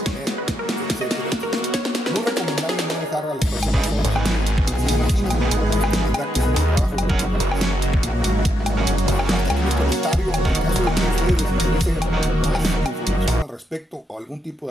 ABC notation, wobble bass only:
X:1
M:4/4
L:1/8
Q:"Swing 16ths" 1/4=143
K:G#m
V:1 name="Wobble bass" clef=bass
z8 | z8 | G,,,3 z3 B,,, A,,,- | A,,,2 G,,, G,,,2 z B,,, z |
F,,,3 z3 A,,, G,,,- | G,,,2 F,,, z4 z | D,,,3 z3 F,,, E,,,- | E,,,2 D,,, D,,,2 z F,,, z |]